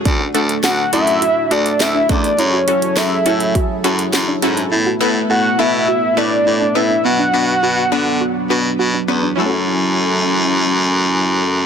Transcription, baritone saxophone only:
\new Staff \with { instrumentName = "Baritone saxophone" } { \clef bass \time 4/4 \key fis \minor \tempo 4 = 103 d,8 d,8 d,8 fis,8. r16 d,8 d,8 e,8 | fis,8 r8 fis,8 a,8. r16 fis,8 fis,8 gis,8 | a,8 a,8 a,8 b,8. r16 a,8 a,8 a,8 | b,8 b,8 b,8 d8. r16 b,8 b,8 e,8 |
fis,1 | }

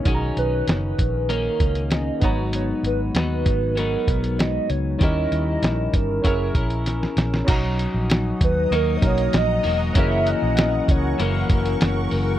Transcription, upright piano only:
\new Staff \with { instrumentName = "Upright piano" } { \time 4/4 \key b \major \tempo 4 = 97 <cis' dis' fis' gis' ais''>2.~ <cis' dis' fis' gis' ais''>8 <b dis' fis' ais''>8~ | <b dis' fis' ais''>2.~ <b dis' fis' ais''>8 r8 | <cis' e' g' ais'>2 <cis' e' gis' ais'>2 | <cis' dis' fis' ais''>2~ <cis' dis' fis' ais''>8 <cis' dis' fis' ais'>4. |
<cis' e' gis' ais'>1 | }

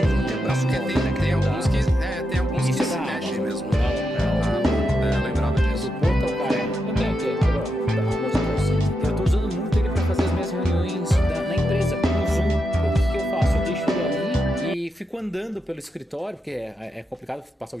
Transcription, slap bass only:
\new Staff \with { instrumentName = "Slap bass" } { \clef bass \time 4/4 \key e \phrygian \tempo 4 = 65 c,16 r16 c16 r16 c,16 g,,16 r16 c,16 r8. c16 r4 | d,16 r16 a,,16 r16 d,16 c,16 r16 d,16 r8 c,16 r8. a,,16 r16 | a,,16 r16 a,16 r16 a,,16 g,,16 r16 a,,16 r8. e,16 e,16 r16 e,16 r16 | e,16 r16 e,,16 r16 e,16 d,16 r16 e,16 r8 d,16 r8. c,16 r16 | }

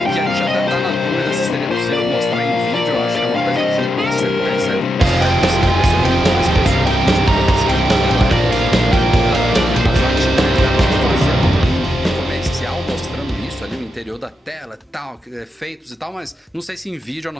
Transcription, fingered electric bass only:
\new Staff \with { instrumentName = "Fingered electric bass" } { \clef bass \time 4/4 \key c \minor \tempo 4 = 145 r1 | r1 | r1 | f,,4 f,,8 f,,8 f,,8 f,,8 f,,8 ees,,8 |
c,,4 c,,8 c,,8 c,,8 c,,8 c,,8 bes,,8 | bes,,4 bes,,8 bes,,8 bes,,8 bes,,8 bes,,8 b,,8 | c,,4 c,,8 c,,8 c,,8 c,,8 c,,8 g,,8 | f,,8 f,,8 f,,8 f,,8 f,,8 f,,8 f,,8 d,,8 |
c,,8 c,,8 c,,8 c,,8 c,,8 c,,8 c,,8 c,,8 | }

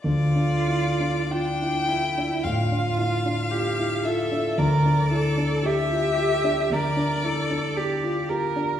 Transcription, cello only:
\new Staff \with { instrumentName = "Cello" } { \time 4/4 \key d \minor \tempo 4 = 56 f'4 d'8 e'8 f'4 g'8 a'8 | bes'8 a'8 g'4 bes'8 a'8 g'8 bes'8 | }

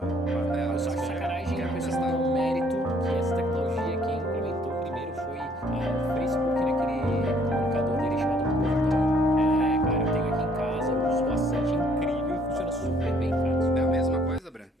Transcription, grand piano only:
\new Staff \with { instrumentName = "Grand piano" } { \time 6/8 \key f \mixolydian \tempo 4. = 43 f,16 c''16 f''16 c''16 a''16 f''16 e,16 c''16 g''16 c''16 bes''16 g''16 | f,16 c''16 f''16 c''16 a''16 f''16 c''16 f'16 c''16 a''16 f''16 a''16 | bes,,16 d''16 f''16 d''16 bes''16 f''16 g,,16 d''16 g''16 d''16 bes''16 g''16 | c,16 ees''16 g''16 ees''16 bes''16 g''16 a,,16 ees''16 f''16 ees''16 a''16 f''16 |
bes,,16 d''16 f''16 d''16 f''16 d''16 f,,16 a'16 f''16 a'16 f''16 a'16 | }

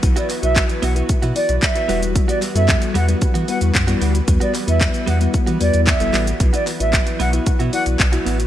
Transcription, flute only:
\new Staff \with { instrumentName = "Flute" } { \time 4/4 \key e \minor \tempo 4 = 113 r16 d''16 r16 e''8 r16 fis''16 r8. d''8 e''8. r16 | r16 d''16 r16 e''8 r16 fis''16 r8. fis''16 r4 r16 | r16 d''16 r16 e''8 r16 fis''16 r8. d''8 e''8. r16 | r16 d''16 r16 e''8 r16 fis''16 r8. fis''16 r4 r16 | }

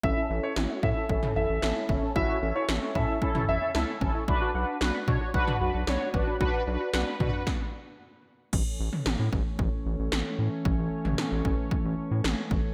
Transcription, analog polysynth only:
\new Staff \with { instrumentName = "Analog polysynth" } { \time 4/4 \key a \mixolydian \tempo 4 = 113 <cis' e' a'>8 <cis' e' a'>8 <cis' e' fis'>8 <cis' e' a'>8 <cis' e' a'>8 <cis' e' a'>8 <cis' e' a'>8 <cis' e' a'>8 | <cis' e' fis'>8 <cis' e' a'>8 <cis' e' a'>8 <cis' e' a'>8 <cis' e' a'>8 <cis' e' a'>8 <cis' e' a'>8 <cis' e' a'>8 | <d' fis' b'>8 <d' fis' b'>8 <d' fis' b'>8 <d' fis' cis''>8 <d' fis' b'>8 <d' fis' b'>8 <d' fis' cis''>8 <d' fis' b'>8 | <d' fis' b'>8 <d' fis' b'>8 <d' fis' b'>8 <d' fis' b'>8 r2 |
r1 | r1 | }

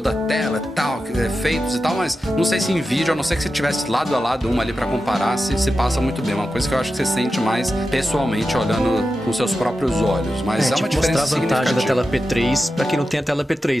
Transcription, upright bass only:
\new Staff \with { instrumentName = "Upright bass" } { \clef bass \time 3/4 \key d \major \tempo 4 = 165 d,2 r4 | g,,2 r4 | a,,2 r4 | d,2 r4 |
\key g \major g,,2 r4 | c,2 r4 | d,2 r4 | g,,2 g,,8 a,,8 |
a,,2 r4 | c,2 r4 | d,2 r4 | g,,2 r4 | }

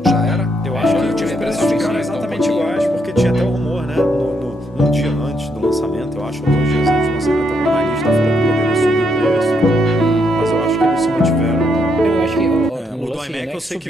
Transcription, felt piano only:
\new Staff \with { instrumentName = "Felt piano" } { \time 4/4 \key d \major \tempo 4 = 76 << { fis''4 e''4 d''4. d''8 | b'4 cis''4 d''4. r8 | r8 fis''4 e''8 d''4. cis''8 | b'4. fis''8 e''4. r8 | } \\ { a,,4 <d' e' d''>4 <d' e'>4 <d' e' d''>4 | b,,4 <d' g' b'>4 d,4 <e' fis' a'>4 | d,8 e'8 fis'8 e'8 a,8 e'8 fis'8 e'8 | a,,8 e'8 a'8 e'8 e,8 e'8 a'8 e'8 | } >> }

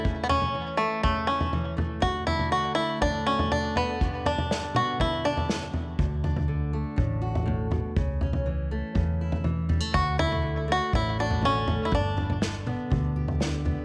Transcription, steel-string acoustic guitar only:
\new Staff \with { instrumentName = "Steel-string acoustic guitar" } { \clef bass \time 4/4 \key d \major \tempo 4 = 121 << { r8 cis'4 a4 e'4 a8 | r8 d'4 a4 fis'4 a8 | <d b d' g'>8 d'4 b4 g'4. | r8 d'4 a4 fis'4. |
r8 cis'4 a4 e'4 g16 a16 | r8 a4 a4 fis'4 a8 | r8 d'4 b4 g'4 b8 | } \\ { cis4 e4 cis4 e4 | d,4 d4 a,4 d4 | g,4 d4 d4 fis,8 e,8 | d,4 d4 a,4 a,8 b,8 |
cis4 e4 cis4 e4 | d,4 d4 a,4 d4 | g,4 d4 d4 d4 | } >> }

